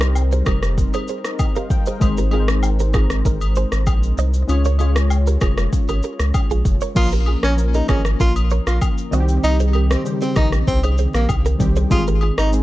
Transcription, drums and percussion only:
0.01 cross-stick, shaker
0.15 low woodblock, shaker
0.32 shaker
0.46 kick, cross-stick, high agogo, shaker
0.63 cross-stick, shaker
0.78 kick, shaker
0.94 high agogo, shaker
1.08 shaker
1.25 cross-stick, shaker
1.39 kick, high agogo, low woodblock, shaker
1.56 shaker
1.70 kick, shaker
1.86 shaker
2.01 kick, high agogo, shaker
2.17 shaker
2.31 high agogo
2.48 cross-stick, shaker
2.63 low woodblock, shaker
2.79 shaker
2.93 kick, cross-stick, high agogo, shaker
3.10 cross-stick, shaker
3.25 kick, shaker
3.41 high agogo, shaker
3.55 shaker
3.72 cross-stick, shaker
3.87 kick, high agogo, low woodblock, shaker
4.03 shaker
4.18 shaker
4.34 shaker
4.49 high agogo, shaker
4.65 shaker
4.79 high agogo, shaker
4.96 cross-stick, shaker
5.10 low woodblock, shaker
5.27 shaker
5.41 kick, cross-stick, high agogo, shaker
5.58 cross-stick, shaker
5.73 kick, shaker
5.88 high agogo, shaker
6.03 shaker
6.20 cross-stick, shaker
6.34 kick, high agogo, low woodblock, shaker
6.51 shaker
6.65 kick, shaker
6.81 shaker
6.96 kick, crash, high agogo, shaker
7.12 shaker
7.26 high agogo
7.43 cross-stick, shaker
7.58 shaker
7.74 shaker
7.88 kick, cross-stick, high agogo, shaker
8.05 cross-stick, shaker
8.20 kick, shaker
8.36 high agogo, shaker
8.50 shaker
8.67 cross-stick, shaker
8.81 kick, high agogo, low woodblock, shaker
8.98 shaker
9.13 shaker
9.28 shaker
9.44 high agogo, shaker
9.60 shaker
9.73 high agogo
9.91 cross-stick, shaker
10.06 shaker
10.22 shaker
10.36 kick, cross-stick, high agogo, shaker
10.52 cross-stick, shaker
10.67 kick, shaker
10.83 high agogo, shaker
10.98 shaker
11.14 cross-stick, shaker
11.29 kick, high agogo, low woodblock, shaker
11.46 shaker
11.60 kick, shaker
11.76 shaker
11.91 kick, high agogo, shaker
12.07 shaker
12.21 high agogo
12.38 cross-stick, shaker
12.53 shaker

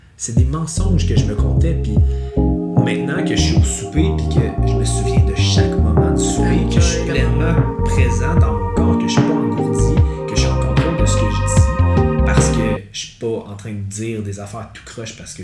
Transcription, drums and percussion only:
0.37 kick, closed hi-hat
0.77 closed hi-hat
1.17 snare, closed hi-hat
1.57 kick, closed hi-hat
1.97 kick, closed hi-hat
2.37 closed hi-hat
2.77 snare, closed hi-hat
3.17 closed hi-hat
3.57 kick, closed hi-hat
3.97 closed hi-hat
4.37 snare, closed hi-hat
4.77 closed hi-hat
5.17 kick, closed hi-hat
5.57 kick, closed hi-hat
5.97 snare, closed hi-hat
6.37 closed hi-hat
6.77 kick, closed hi-hat
7.17 closed hi-hat
7.57 snare, closed hi-hat
7.97 kick, closed hi-hat
8.37 kick, closed hi-hat
8.77 closed hi-hat
9.17 snare, closed hi-hat
9.57 closed hi-hat
9.97 kick, closed hi-hat
10.37 closed hi-hat
10.77 snare, closed hi-hat
11.17 closed hi-hat
11.57 kick, closed hi-hat
11.97 kick, closed hi-hat
12.37 snare, closed hi-hat

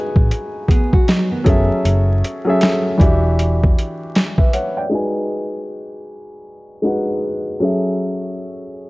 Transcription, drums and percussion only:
0.16 kick
0.31 closed hi-hat
0.68 kick, closed hi-hat
0.93 kick
1.08 snare, closed hi-hat
1.46 kick, closed hi-hat
1.85 closed hi-hat
2.24 closed hi-hat
2.61 snare, closed hi-hat
3.00 kick, closed hi-hat
3.39 closed hi-hat
3.63 kick
3.78 closed hi-hat
4.15 snare, closed hi-hat
4.38 kick
4.53 closed hi-hat

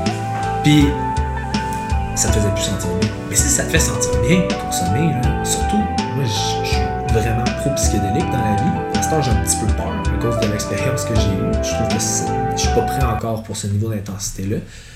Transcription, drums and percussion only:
0.06 snare, closed hi-hat
0.43 closed hi-hat
0.80 kick, closed hi-hat
1.17 kick, closed hi-hat
1.54 snare, closed hi-hat
1.90 kick, closed hi-hat
2.28 kick, closed hi-hat
2.65 closed hi-hat
3.02 snare, closed hi-hat
3.39 kick, closed hi-hat
3.76 kick, closed hi-hat
3.94 closed hi-hat
4.13 kick, closed hi-hat
4.50 snare, closed hi-hat
4.85 closed hi-hat
5.23 kick, closed hi-hat
5.61 kick, closed hi-hat
5.98 snare, closed hi-hat
6.35 closed hi-hat
6.72 kick, closed hi-hat
7.09 kick, closed hi-hat
7.46 snare, closed hi-hat
7.82 kick, closed hi-hat
8.20 closed hi-hat
8.58 closed hi-hat
8.94 snare, closed hi-hat
9.31 kick, closed hi-hat
9.68 kick, closed hi-hat
10.05 kick, closed hi-hat
10.42 snare, closed hi-hat
10.78 closed hi-hat
11.16 kick, closed hi-hat
11.53 kick, closed hi-hat
11.90 snare, closed hi-hat
12.27 closed hi-hat
12.64 kick, closed hi-hat
13.01 kick, closed hi-hat

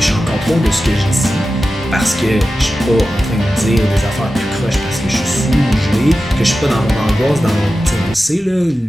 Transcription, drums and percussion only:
0.08 kick, crash
0.27 crash
0.47 snare, crash
0.66 kick, crash
0.86 kick, crash
1.06 crash
1.24 snare, crash
1.44 crash
1.63 kick, crash
1.83 crash
2.01 snare, crash
2.22 crash
2.41 kick, crash
2.61 kick, crash
2.80 snare, crash
3.00 kick, crash
3.19 kick, crash
3.38 crash
3.57 snare, crash
3.77 kick, crash
3.97 kick, crash
4.15 crash
4.35 snare, crash
4.54 crash
4.74 kick, crash
4.94 crash
5.14 snare, crash
5.34 crash
5.53 kick, crash
5.72 kick, crash
5.92 snare, crash
6.11 kick, crash
6.31 kick, crash
6.51 crash
6.70 snare, crash
6.90 kick, crash
7.09 kick, crash
7.29 crash
7.47 snare, crash
7.67 crash
7.86 kick, crash
8.06 crash

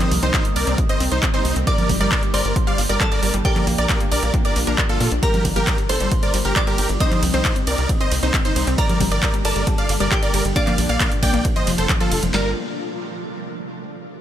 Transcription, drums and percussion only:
0.00 clap, closed hi-hat, high conga
0.12 open hi-hat, high conga
0.23 closed hi-hat
0.34 kick, clap, closed hi-hat
0.45 closed hi-hat
0.56 open hi-hat
0.67 closed hi-hat
0.78 kick, closed hi-hat
0.89 closed hi-hat
1.00 open hi-hat
1.12 closed hi-hat
1.23 kick, clap, closed hi-hat
1.34 closed hi-hat
1.45 open hi-hat
1.56 closed hi-hat
1.67 kick, closed hi-hat
1.78 closed hi-hat, high conga
1.89 kick, open hi-hat, high conga
2.01 closed hi-hat
2.12 kick, clap, closed hi-hat
2.23 closed hi-hat
2.34 open hi-hat
2.45 closed hi-hat
2.56 kick, closed hi-hat
2.67 closed hi-hat
2.78 open hi-hat
2.89 closed hi-hat
3.00 kick, clap, closed hi-hat
3.12 closed hi-hat
3.23 open hi-hat
3.34 closed hi-hat
3.45 kick, closed hi-hat
3.56 clap, closed hi-hat, high conga
3.67 open hi-hat, high conga
3.78 closed hi-hat
3.89 kick, clap, closed hi-hat
4.00 closed hi-hat
4.12 open hi-hat
4.23 closed hi-hat
4.34 kick, closed hi-hat
4.45 closed hi-hat
4.56 open hi-hat
4.67 closed hi-hat
4.78 kick, clap, closed hi-hat
4.89 closed hi-hat
5.00 open hi-hat
5.12 closed hi-hat
5.23 kick, closed hi-hat, ride
5.34 closed hi-hat, high conga
5.45 kick, open hi-hat, ride, high conga
5.56 closed hi-hat
5.67 kick, clap, closed hi-hat, ride
5.78 closed hi-hat
5.89 open hi-hat, ride
6.00 closed hi-hat
6.12 kick, closed hi-hat, ride
6.23 closed hi-hat
6.34 open hi-hat, ride
6.45 closed hi-hat
6.56 kick, clap, closed hi-hat, ride
6.67 closed hi-hat
6.78 open hi-hat, ride
6.89 closed hi-hat
7.00 kick, closed hi-hat, ride
7.12 clap, closed hi-hat, high conga
7.23 open hi-hat, ride, high conga
7.34 closed hi-hat
7.45 kick, clap, closed hi-hat, ride
7.56 closed hi-hat
7.67 open hi-hat, ride
7.78 closed hi-hat
7.89 kick, closed hi-hat, ride
8.01 closed hi-hat
8.12 open hi-hat, ride
8.23 closed hi-hat
8.34 kick, clap, closed hi-hat, ride
8.45 closed hi-hat
8.56 open hi-hat, ride
8.67 closed hi-hat
8.78 kick, closed hi-hat, ride
8.89 closed hi-hat, high conga
9.00 kick, open hi-hat, ride, high conga
9.12 closed hi-hat
9.23 kick, clap, closed hi-hat, ride
9.34 closed hi-hat
9.45 open hi-hat, ride
9.56 closed hi-hat
9.67 kick, closed hi-hat, ride
9.78 closed hi-hat
9.89 open hi-hat, ride
10.00 closed hi-hat
10.12 kick, clap, closed hi-hat, ride
10.23 closed hi-hat
10.34 open hi-hat, ride
10.45 closed hi-hat
10.56 kick, closed hi-hat, ride
10.67 clap, closed hi-hat, high conga
10.78 open hi-hat, ride, high conga
10.89 closed hi-hat
11.00 kick, clap, closed hi-hat, ride
11.12 closed hi-hat
11.23 kick, open hi-hat, ride
11.34 closed hi-hat
11.45 kick, closed hi-hat, ride
11.56 closed hi-hat
11.67 open hi-hat, ride
11.78 closed hi-hat
11.89 kick, clap, closed hi-hat, ride
12.00 closed hi-hat
12.12 open hi-hat, ride
12.23 closed hi-hat
12.34 snare, clap

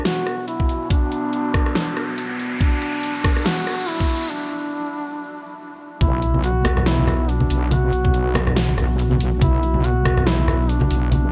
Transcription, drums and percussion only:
0.05 snare, closed hi-hat
0.27 cross-stick, closed hi-hat
0.48 closed hi-hat
0.60 kick
0.69 closed hi-hat
0.90 kick, closed hi-hat
1.12 closed hi-hat
1.33 closed hi-hat
1.54 kick, cross-stick, closed hi-hat
1.66 cross-stick
1.75 snare, closed hi-hat
1.97 cross-stick, closed hi-hat
2.18 closed hi-hat
2.39 closed hi-hat
2.61 kick, closed hi-hat
2.82 closed hi-hat
3.03 closed hi-hat
3.24 kick, cross-stick, closed hi-hat
3.37 cross-stick
3.46 snare, closed hi-hat
3.67 cross-stick, closed hi-hat
3.88 closed hi-hat
4.00 kick
4.10 closed hi-hat
6.01 kick, closed hi-hat, high conga
6.22 closed hi-hat
6.34 high conga
6.44 closed hi-hat
6.65 cross-stick, open hi-hat, muted conga, high conga
6.77 cross-stick, low conga
6.86 snare, closed hi-hat
6.99 high conga
7.07 cross-stick, closed hi-hat, muted conga, low conga
7.29 closed hi-hat
7.40 muted conga, high conga
7.50 open hi-hat
7.71 closed hi-hat, high conga
7.93 closed hi-hat
8.05 kick, high conga
8.14 closed hi-hat
8.35 cross-stick, open hi-hat, muted conga, high conga
8.47 cross-stick, low conga
8.56 snare, closed hi-hat
8.68 muted conga, high conga
8.78 cross-stick, closed hi-hat, low conga
8.99 closed hi-hat
9.11 high conga
9.20 open hi-hat
9.41 kick, closed hi-hat, high conga
9.63 closed hi-hat
9.74 high conga
9.84 closed hi-hat
10.05 cross-stick, open hi-hat, muted conga, high conga
10.17 cross-stick, low conga
10.27 snare, closed hi-hat
10.39 high conga
10.48 cross-stick, closed hi-hat, muted conga, low conga
10.69 closed hi-hat
10.80 muted conga, high conga
10.90 open hi-hat
11.12 closed hi-hat, high conga

